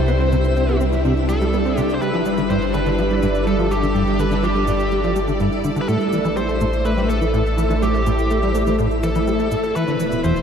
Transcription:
Already playing: sub bass C2, string machine C3 G3 D4 E4, synth texture E4 E5, lead electric guitar C5
0.08 analog synth bass B3, shaker
0.20 analog synth bass C4, percussion blips, shaker
0.32 analog synth bass C3, shaker
0.44 shaker
0.56 analog synth bass C4, shaker
0.69 analog synth bass B3, shaker
0.81 analog synth bass C4, shaker
0.93 analog synth bass G3, shaker
1.05 analog synth bass C3, percussion blips, shaker
1.17 shaker
1.29 analog synth bass G3, lead electric guitar A4, shaker
1.41 analog synth bass G3, shaker
1.53 analog synth bass B3, shaker
1.65 analog synth bass C4, shaker
1.77 analog synth bass C3, lead electric guitar G4, shaker
1.89 percussion blips, shaker
1.94 lead electric guitar C5
2.01 sub bass G1, analog synth bass G3, lead electric guitar B4, shaker
2.14 analog synth bass F3, shaker
2.25 analog synth bass G3, shaker
2.38 analog synth bass D3, shaker
2.50 analog synth bass G2, lead electric guitar C5, shaker
2.57 string machine D5
2.62 shaker
2.74 analog synth bass D3, lead electric guitar B4, percussion blips, shaker
2.86 analog synth bass D3, shaker
2.98 analog synth bass F3, shaker
3.10 analog synth bass G3, shaker
3.19 analog synth bass G2, string machine A4, shaker
3.35 shaker
3.47 analog synth bass G3, lead electric guitar A4, shaker
3.59 analog synth bass F3, percussion blips, shaker
3.71 analog synth bass G3, lead electric guitar G4, shaker
3.83 analog synth bass D3, shaker
3.95 analog synth bass G2, shaker
4.07 shaker
4.19 analog synth bass D3, lead electric guitar B4, shaker
4.31 analog synth bass D3, shaker
4.43 analog synth bass F3, lead electric guitar G4, percussion blips, shaker
4.55 analog synth bass G3, shaker
4.67 analog synth bass G2, shaker
4.80 shaker
4.91 analog synth bass G3, shaker
5.04 analog synth bass F3, shaker
5.16 analog synth bass G3, shaker
5.28 analog synth bass D3, percussion blips, shaker
5.40 analog synth bass G2, shaker
5.52 shaker
5.64 analog synth bass D3, shaker
5.76 analog synth bass D3, shaker
5.81 lead electric guitar B4
5.88 sub bass A1, analog synth bass A2, string machine A3, synth texture E4 E5, lead electric guitar A4, shaker
6.00 shaker
6.13 analog synth bass E3, string machine E4, shaker
6.25 analog synth bass E3, percussion blips, shaker
6.37 analog synth bass G3, lead electric guitar C5, shaker
6.49 analog synth bass A3, shaker
6.61 analog synth bass A2, shaker
6.73 shaker
6.85 analog synth bass A3, lead electric guitar B4, shaker
6.97 analog synth bass G3, shaker
7.09 analog synth bass A3, lead electric guitar A4, percussion blips, shaker
7.21 analog synth bass E3, shaker
7.34 analog synth bass A2, string machine C5, shaker
7.46 shaker
7.58 analog synth bass E3, shaker
7.70 analog synth bass E3, shaker
7.82 analog synth bass G3, lead electric guitar G4, shaker
7.94 analog synth bass A3, percussion blips, shaker
8.06 analog synth bass A2, shaker
8.19 shaker
8.30 analog synth bass A3, shaker
8.43 analog synth bass G3, shaker
8.55 analog synth bass A3, shaker
8.67 analog synth bass E3, shaker
8.79 analog synth bass A2, percussion blips, shaker
8.91 shaker
9.03 analog synth bass E3, lead electric guitar A4, shaker
9.15 analog synth bass E3, shaker
9.27 analog synth bass G3, shaker
9.39 analog synth bass A3, shaker
9.51 analog synth bass A2, shaker
9.63 percussion blips, shaker
9.75 sub bass E1, string machine E3, analog synth bass E3, lead electric guitar B4, shaker
9.86 string machine B2, analog synth bass D3, shaker
10.00 analog synth bass E3, shaker
10.12 analog synth bass B2, shaker
10.24 analog synth bass E2, lead electric guitar C5, shaker
10.36 shaker

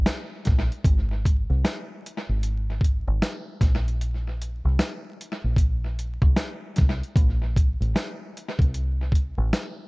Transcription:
0.06 snare, closed hi-hat
0.45 fingered electric bass A#1, kick, snare, closed hi-hat
0.72 closed hi-hat
0.84 fingered electric bass G#1, kick, closed hi-hat
1.25 kick, closed hi-hat
1.50 fingered electric bass C2
1.65 snare, closed hi-hat
2.06 closed hi-hat
2.29 fingered electric bass G#1
2.43 closed hi-hat
2.81 kick, closed hi-hat
3.07 fingered electric bass G#1
3.22 snare, closed hi-hat
3.61 fingered electric bass A#1, kick, snare, closed hi-hat
3.88 closed hi-hat
4.01 closed hi-hat
4.42 closed hi-hat
4.65 fingered electric bass C2
4.79 snare, closed hi-hat
5.21 closed hi-hat
5.44 fingered electric bass A#1
5.56 kick, closed hi-hat
5.99 closed hi-hat
6.22 fingered electric bass C2, kick
6.36 snare, closed hi-hat
6.76 fingered electric bass C2, kick, snare, closed hi-hat
7.03 closed hi-hat
7.16 fingered electric bass A#1, kick, closed hi-hat
7.56 kick, closed hi-hat
7.81 fingered electric bass A1, closed hi-hat
7.96 snare, closed hi-hat
8.37 closed hi-hat
8.59 fingered electric bass C2, kick, closed hi-hat
8.74 closed hi-hat
9.12 kick, closed hi-hat
9.38 fingered electric bass A1
9.53 snare, closed hi-hat

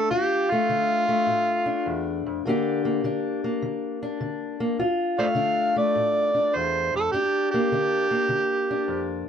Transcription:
Already playing: steel-string acoustic guitar D4
0.11 steel-string acoustic guitar D2 F4, harmonica G4
0.50 steel-string acoustic guitar A3, harmonica F4
0.69 steel-string acoustic guitar D3 D4
1.09 steel-string acoustic guitar A3
1.27 steel-string acoustic guitar A2
1.66 steel-string acoustic guitar D4
1.86 steel-string acoustic guitar E2
2.26 steel-string acoustic guitar F2
2.45 steel-string acoustic guitar G2 D3 A#3 D4 G4
2.85 steel-string acoustic guitar A#3
3.04 steel-string acoustic guitar D3 D4
3.44 steel-string acoustic guitar A#3
3.62 steel-string acoustic guitar D3
4.03 steel-string acoustic guitar D4
4.21 steel-string acoustic guitar D3
4.60 steel-string acoustic guitar A#3
4.79 steel-string acoustic guitar D2 F4
5.19 steel-string acoustic guitar A3, harmonica C5 D5 F5
5.35 steel-string acoustic guitar D3 D4
5.76 steel-string acoustic guitar A3, harmonica D5
5.96 steel-string acoustic guitar A2
6.35 steel-string acoustic guitar D4
6.56 steel-string acoustic guitar E2, harmonica C5
6.94 steel-string acoustic guitar F2, harmonica A4
7.12 steel-string acoustic guitar G2 D4, harmonica G4
7.51 steel-string acoustic guitar A#3, harmonica G4
7.72 steel-string acoustic guitar D3 D4
8.11 steel-string acoustic guitar A#3
8.29 steel-string acoustic guitar D3
8.71 steel-string acoustic guitar D4
8.88 steel-string acoustic guitar F2

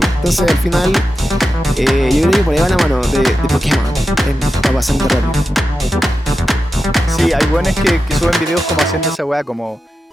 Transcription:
0.03 acid bass E2, kick, snare, clap, closed hi-hat
0.15 acid bass D3
0.26 fm bass D1, acid bass B2, closed hi-hat, open hi-hat
0.38 fm bass D1, acid bass G3, closed hi-hat
0.49 acid bass G2, kick, snare, clap, closed hi-hat
0.72 fm bass E1, acid bass D3, closed hi-hat, open hi-hat
0.84 fm bass E1, acid bass E3, snare, closed hi-hat
0.95 acid bass A2, kick, clap, closed hi-hat
1.18 fm bass E1, acid bass D2, closed hi-hat, open hi-hat
1.30 fm bass E1, acid bass G3, snare, closed hi-hat
1.41 acid bass G2, kick, snare, clap, closed hi-hat
1.54 acid bass E3
1.65 fm bass E1, acid bass D3, closed hi-hat, open hi-hat
1.77 fm bass E1, closed hi-hat
1.88 acid bass E2, kick, clap, closed hi-hat
2.00 acid bass D3
2.11 fm bass E1, acid bass B2, snare, closed hi-hat, open hi-hat
2.23 fm bass E2, acid bass G3, closed hi-hat
2.34 acid bass G2, kick, snare, clap, closed hi-hat
2.56 fm bass E1, acid bass D3, snare, closed hi-hat, open hi-hat
2.69 fm bass E1, acid bass E2, closed hi-hat
2.80 acid bass A2, kick, clap, closed hi-hat
3.03 fm bass E1, acid bass D2, closed hi-hat, open hi-hat
3.15 fm bass E1, acid bass G3, closed hi-hat
3.25 acid bass G2, kick, snare, clap, closed hi-hat
3.38 acid bass E3
3.49 fm bass E2, acid bass D3, closed hi-hat, open hi-hat
3.61 fm bass D1, closed hi-hat
3.72 acid bass E2, kick, clap, closed hi-hat
3.84 acid bass D3, snare
3.95 fm bass D1, acid bass B2, snare, closed hi-hat, open hi-hat
4.07 fm bass D1, acid bass G3, closed hi-hat
4.18 acid bass G2, kick, snare, clap, closed hi-hat
4.41 fm bass E1, acid bass D3, closed hi-hat, open hi-hat
4.53 fm bass E1, acid bass E2, snare, closed hi-hat
4.65 acid bass A2, kick, clap, closed hi-hat
4.88 fm bass E1, acid bass D2, closed hi-hat, open hi-hat
5.00 fm bass E1, acid bass G3, snare, closed hi-hat
5.10 acid bass G2, kick, snare, clap, closed hi-hat
5.23 acid bass E3
5.34 fm bass G1, acid bass D3, closed hi-hat, open hi-hat
5.46 fm bass G1, closed hi-hat
5.57 acid bass E2, kick, clap, closed hi-hat
5.69 acid bass D3
5.80 fm bass E1, acid bass B2, snare, closed hi-hat, open hi-hat
5.92 fm bass E2, acid bass G3, closed hi-hat
6.03 acid bass G2, kick, snare, clap, closed hi-hat
6.26 fm bass E1, acid bass D3, snare, closed hi-hat, open hi-hat
6.38 fm bass E1, acid bass E2, closed hi-hat
6.49 acid bass A2, kick, clap, closed hi-hat
6.72 fm bass E1, acid bass D2, closed hi-hat, open hi-hat
6.84 fm bass E1, acid bass G3, closed hi-hat
6.95 acid bass G2, kick, snare, clap, closed hi-hat
7.07 acid bass E3
7.18 fm bass E2, acid bass D3, closed hi-hat, open hi-hat
7.31 fm bass D1, closed hi-hat
7.41 acid bass E2, kick, snare, clap, closed hi-hat
7.53 acid bass D3, closed hi-hat
7.65 fm bass D1, acid bass B2, open hi-hat
7.76 fm bass D1, acid bass G3, snare, closed hi-hat
7.87 acid bass G2, kick, clap, closed hi-hat
8.11 fm bass E1, acid bass D3, snare, closed hi-hat, open hi-hat
8.23 fm bass E1, acid bass E2, snare, closed hi-hat
8.34 acid bass A2, snare, clap, closed hi-hat, swell
8.46 snare, closed hi-hat
8.57 acid bass E2, snare, closed hi-hat, open hi-hat
8.69 acid bass E2, snare, closed hi-hat
8.80 acid bass F#2, snare, clap, closed hi-hat
8.92 acid bass D2
9.03 acid bass E3, closed hi-hat, open hi-hat

